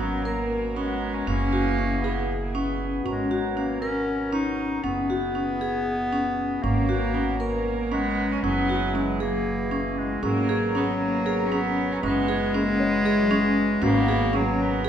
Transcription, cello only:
0.00 0.24 B3 medium
0.23 0.78 A#3 medium
0.76 1.14 B3 medium
1.13 2.00 C#4 medium
2.01 2.38 B3 medium
2.41 2.56 A#3 medium
2.54 2.93 B3 medium
6.64 7.15 A#3 medium
7.14 7.40 B3 medium
7.41 7.93 A#3 medium
7.92 8.34 B3 loud
8.32 8.44 C#4 loud
8.46 8.97 B3 loud
8.95 9.23 G#3 medium
9.22 9.73 F#3 medium
10.25 10.78 A#3 loud
10.76 10.99 B3 medium
11.00 11.48 A#3 medium
11.46 11.53 C#4 medium
11.52 11.93 B3 loud
11.92 12.04 C#4 medium
12.04 12.57 B3 loud
12.55 12.83 A#3 medium
12.82 13.20 G#3 medium
13.19 13.35 F#3 medium
13.34 13.71 G#3 medium
13.85 14.36 B3 loud
14.35 14.63 A#3 medium
14.62 14.88 B3 medium

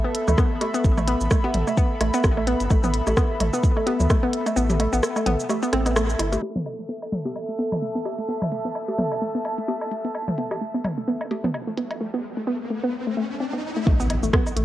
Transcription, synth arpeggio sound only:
0.04 0.12 B3 medium
0.28 0.33 A3 medium
0.38 0.47 B3 loud
0.61 0.67 A3 medium
0.74 0.81 B3 loud
0.97 1.02 A3 medium
1.08 1.17 B3 loud
1.31 1.37 A3 medium
1.44 1.51 B3 loud
1.67 1.72 A3 medium
1.77 1.87 B3 loud
2.01 2.07 A3 medium
2.14 2.21 B3 loud
2.37 2.42 A3 medium
2.47 2.57 B3 loud
2.70 2.77 A3 medium
2.84 2.91 B3 loud
3.07 3.12 A3 medium
3.17 3.26 B3 loud
3.40 3.47 A3 medium
3.53 3.61 B3 loud
3.77 3.81 A3 medium
3.87 3.96 B3 loud
4.10 4.16 A3 medium
4.23 4.30 B3 loud
4.46 4.51 A3 medium
4.56 4.66 B3 loud
4.80 4.86 A3 medium
4.93 5.00 B3 loud
5.16 5.21 A3 medium
5.26 5.36 B3 loud
5.49 5.56 A3 medium
5.63 5.70 B3 loud
5.73 5.79 C4 loud
5.86 5.89 B3 medium
5.96 6.02 A3 medium
6.19 6.23 E4 medium
6.32 6.40 A3 medium
6.42 6.49 A3 medium
6.55 6.63 B3 loud
6.79 6.84 A3 medium
6.89 6.98 B3 loud
7.12 7.19 A3 medium
7.25 7.33 B3 medium
7.49 7.54 A3 medium
7.59 7.68 B3 loud
7.82 7.88 A3 medium
7.95 8.02 B3 loud
8.18 8.23 A3 medium
8.29 8.38 B3 loud
8.52 8.58 A3 medium
8.65 8.72 B3 medium
8.88 8.93 A3 medium
8.98 9.08 B3 loud
9.22 9.28 A3 medium
9.35 9.42 B3 medium
9.58 9.63 A3 medium
9.68 9.78 B3 medium
9.91 9.98 A3 medium
10.05 10.12 B3 loud
10.28 10.33 A3 medium
10.38 10.47 B3 medium
10.61 10.67 A3 medium
10.74 10.82 B3 medium
10.98 11.02 A3 medium
11.08 11.17 B3 loud
11.31 11.37 A3 medium
11.44 11.51 B3 loud
11.67 11.72 A3 medium
11.77 11.87 B3 loud
12.01 12.07 A3 medium
12.14 12.21 B3 loud
12.37 12.42 A3 medium
12.47 12.57 B3 loud
12.70 12.77 A3 medium
12.84 12.91 B3 loud
13.07 13.12 A3 medium
13.17 13.21 A3 loud
13.40 13.50 C4 medium
13.53 13.61 B3 medium
13.77 13.82 A3 medium
13.87 13.93 A3 medium
14.00 14.07 B3 loud
14.23 14.28 A3 medium
14.33 14.43 B3 loud
14.56 14.63 A3 medium

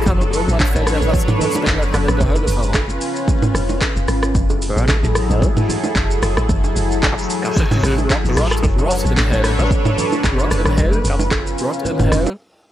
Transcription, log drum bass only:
0.06 0.46 F#1 loud
0.48 0.74 A1 loud
0.75 1.00 A1 loud
1.02 1.13 A1 medium
1.67 1.93 F#1 loud
1.94 2.08 F#1 loud
2.09 2.20 A1 loud
2.21 2.46 F#1 loud
2.47 2.99 F#1 loud
3.55 3.80 F1 medium
3.96 4.08 F1 loud
4.08 4.34 G#1 medium
4.35 4.75 F#1 loud
4.77 5.02 A1 medium
5.03 5.29 A1 loud
5.30 5.42 A1 loud
5.96 6.21 F#1 loud
6.23 6.37 F#1 loud
6.37 6.49 A1 medium
6.49 6.75 F#1 loud
6.76 7.27 F#1 loud
7.83 8.09 A1 loud
8.25 8.36 F#1 medium
8.37 8.63 A1 medium
8.64 9.03 F#1 loud
9.05 9.31 A1 loud
9.32 9.58 A1 loud
9.59 9.70 A1 medium
10.24 10.50 F#1 loud
10.51 10.65 F#1 loud
10.66 10.77 A1 medium
10.78 11.04 F#1 loud
11.05 11.56 F#1 loud
12.00 12.11 F1 medium
12.12 12.26 F1 loud

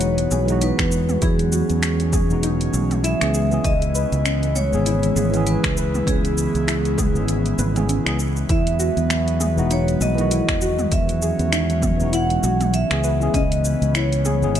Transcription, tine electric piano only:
0.00 0.44 E3 medium
0.00 0.44 G#3 medium
0.00 0.45 B3 medium
0.00 0.45 D#4 medium
0.00 0.45 F#4 loud
0.46 2.25 E3 medium
0.46 2.26 G#3 medium
0.46 2.26 B3 medium
0.50 2.27 D#4 medium
0.50 2.28 F#4 loud
2.27 3.16 E3 medium
2.27 3.16 G#3 medium
2.27 3.17 B3 medium
2.32 3.18 D#4 medium
2.32 3.19 F#4 medium
3.20 3.47 E3 medium
3.20 3.47 G#3 medium
3.20 3.48 B3 medium
3.20 3.48 C#4 medium
3.20 3.48 G#4 medium
3.50 3.71 E3 medium
3.50 3.72 G#3 medium
3.50 3.72 B3 medium
3.50 3.72 C#4 medium
3.50 3.73 G#4 medium
4.71 5.29 E3 medium
4.71 5.29 G#3 medium
4.71 5.29 B3 medium
4.71 5.30 C#4 medium
4.71 5.30 G#4 loud
5.30 7.10 E3 loud
5.30 7.10 G#3 medium
5.30 7.11 B3 medium
5.35 7.12 C#4 medium
5.35 7.13 G#4 loud
7.14 7.72 E3 medium
7.14 7.72 G#3 medium
7.14 7.72 B3 medium
7.14 7.73 C#4 medium
7.14 7.73 G#4 medium
7.75 8.01 E3 medium
7.75 8.02 G#3 medium
7.75 8.02 B3 medium
7.75 8.03 C#4 medium
7.75 8.03 G#4 medium
8.05 8.17 E3 medium
8.05 8.17 G#3 medium
8.05 8.18 B3 medium
8.05 8.18 C#4 medium
8.05 8.19 G#4 loud
9.56 10.13 E3 medium
9.56 10.14 G#3 medium
9.56 10.14 B3 medium
9.56 10.14 D#4 medium
9.56 10.15 F#4 loud
10.15 11.94 E3 loud
10.15 11.95 G#3 medium
10.15 11.96 B3 medium
10.19 11.97 D#3 medium
10.19 11.97 F#4 loud
11.97 12.85 E3 medium
11.97 12.86 G#3 medium
11.97 12.87 B3 medium
12.01 12.88 D#4 medium
12.01 12.88 F#4 medium
12.90 13.17 E3 medium
12.90 13.17 G#3 medium
12.90 13.17 B3 medium
12.90 13.18 C#4 medium
12.90 13.18 G#4 medium
13.20 13.41 E3 medium
13.20 13.41 G#3 medium
13.20 13.42 B3 medium
13.20 13.42 C#4 medium
13.20 13.42 G#4 loud
14.41 14.59 E3 loud
14.41 14.59 G#3 medium
14.41 14.59 B3 medium
14.41 14.59 C#4 medium
14.41 14.59 G#4 loud

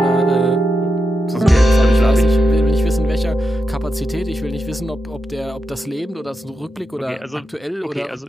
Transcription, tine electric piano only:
0.00 1.43 F3 medium
0.00 1.44 D#4 medium
0.00 1.45 G4 medium
0.00 1.47 G#4 medium
0.00 1.50 F5 soft
0.00 1.50 A5 medium
1.41 6.23 A3 medium
1.46 6.28 G4 medium
1.51 6.33 B4 medium
1.56 6.38 C5 medium

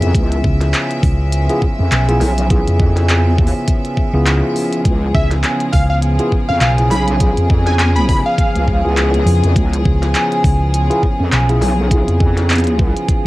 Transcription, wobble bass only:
0.02 0.13 F2 loud
0.14 0.42 C#2 loud
1.79 1.89 F2 medium
2.21 2.64 B1 loud
2.67 3.27 F2 loud
3.27 3.53 E2 loud
4.85 5.13 C#2 medium
6.49 6.60 F2 medium
6.91 7.35 B1 loud
7.37 8.23 F2 loud
8.55 8.82 C#2 loud
8.85 9.25 C#2 loud
9.43 9.54 F2 loud
9.56 9.83 C#2 loud
11.20 11.30 F2 medium
11.62 12.06 B1 loud
12.08 12.93 F2 medium

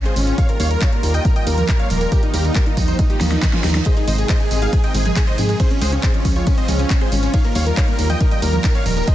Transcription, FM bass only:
0.16 0.33 G#1 medium
0.60 0.76 D#2 loud
1.03 1.20 D#2 medium
1.47 1.63 D#2 loud
1.90 2.07 D#1 medium
2.34 2.50 D#2 loud
2.77 2.94 D#2 medium
3.21 3.37 D#2 medium
3.64 3.81 D#2 medium
4.08 4.24 G#1 loud
4.51 4.68 G#1 medium
4.95 5.11 G#1 loud
5.38 5.55 G#2 medium
5.82 5.98 C#2 loud
6.25 6.42 C#2 medium
6.69 6.85 C#2 loud
7.12 7.29 G#1 medium
7.56 7.72 D#2 loud
7.99 8.15 D#2 medium
8.42 8.59 D#2 loud
8.86 9.02 D#1 medium

